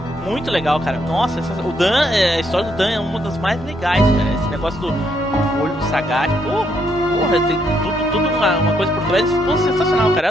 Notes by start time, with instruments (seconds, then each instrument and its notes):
Already playing: violin section G5 A5 A#5
0.05 double bass section E1, synth drone E2, cello section E2, viola section B3, violin section G4 E5
2.50 felt piano E5
3.94 double bass section G#1, synth drone G#1, cello section G#2, timpani G#2, violin section D#5 B5 F6, impact
4.41 double bass section G#1, cello section G#2, violin section D#5 B5
4.88 double bass section G#1, cello section G#2, viola section C#4, violin section C#5 D#5 B5
5.33 double bass section G#1, cello section G#2, violin section D#5 B5, felt piano G#5
5.81 double bass section G#1, cello section G#2, viola section D#4, violin section D#5 B5
6.27 double bass section G#1, cello section G#2, violin section D#5 B5
6.73 double bass section G#1, cello section G#2, viola section F4, violin section D#5 F5 B5
7.20 double bass section G#1, cello section G#2, violin section D#5 B5
7.66 synth drone G#1, double bass section G#1, cello section G#2, viola section D#4, violin section D#5 B5
8.12 double bass section G#1, cello section G#2, violin section D#5 B5
8.58 double bass section G#1, cello section G#2, violin section D#5 B5
9.03 double bass section G#1, cello section G#2, viola section F4, violin section D#5 F5 B5
9.50 double bass section G#1, cello section G#2, viola section F#4, violin section D#5 F#5 B5
9.97 double bass section G#1, cello section G#2, violin section D#5 B5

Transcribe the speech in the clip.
Muito legal, cara. Nossa, essa- o Dan, é, a história do Dan é uma das mais legais, cara. Esse negócio do, do olho do Sagat, porra, porra, tem tudo, tudo uma, uma coisa por trás. Ficou sensacional, cara.